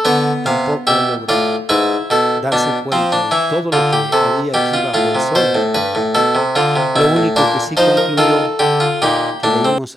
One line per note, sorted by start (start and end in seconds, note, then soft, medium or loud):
0.05 0.30 D3 medium
0.05 0.84 B3 medium
0.05 0.31 B4 medium
0.46 0.71 C3 medium
0.46 0.71 F5 medium
0.87 1.13 B2 medium
0.87 1.12 G4 medium
0.87 1.12 E5 medium
1.29 1.54 A2 medium
1.29 1.54 F4 medium
1.29 1.54 D5 medium
1.69 1.95 G#2 medium
1.69 2.48 E4 medium
1.69 1.95 B4 medium
2.10 2.35 B2 medium
2.10 2.36 A4 medium
2.52 2.77 B2 medium
2.52 2.77 D4 medium
2.92 3.17 F3 medium
2.92 3.11 C4 medium
3.12 3.32 D4 medium
3.31 3.57 E3 medium
3.31 3.57 E4 medium
3.72 3.98 D3 medium
3.72 3.92 F4 medium
3.93 4.12 G4 medium
4.12 4.38 C3 medium
4.12 4.38 A4 medium
4.54 4.79 B2 medium
4.54 4.73 G4 medium
4.74 4.93 F4 medium
4.94 5.13 A2 medium
4.94 5.19 F4 medium
5.15 5.34 C3 medium
5.35 5.54 B2 medium
5.35 5.60 C5 medium
5.55 5.74 A2 medium
5.75 5.94 G2 medium
5.75 6.00 B4 medium
5.95 6.15 A2 medium
6.15 6.35 B2 medium
6.15 6.40 A4 medium
6.35 6.55 C3 medium
6.55 6.75 D3 medium
6.55 6.81 F4 medium
6.76 6.96 C3 medium
6.96 7.16 B2 medium
6.96 7.21 E4 medium
7.16 7.36 A2 medium
7.36 7.62 A#2 medium
7.36 7.62 D4 medium
7.36 7.62 D5 medium
7.77 8.02 F3 medium
7.77 8.03 D#4 medium
7.77 7.97 C5 medium
7.97 8.18 A#4 medium
8.18 8.44 D#3 medium
8.18 8.44 F4 medium
8.18 8.99 A4 medium
8.59 8.85 D3 medium
8.59 8.80 G4 medium
8.80 9.01 F4 medium
9.02 9.28 A#2 medium
9.02 9.28 D#4 medium
9.02 9.78 G4 medium
9.43 9.69 A2 medium
9.43 9.64 D4 medium
9.65 9.78 C4 medium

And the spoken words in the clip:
tampoco él logró darse cuenta de todo lo que había aquí bajo el sol. Lo único que sí concluyó, que leímos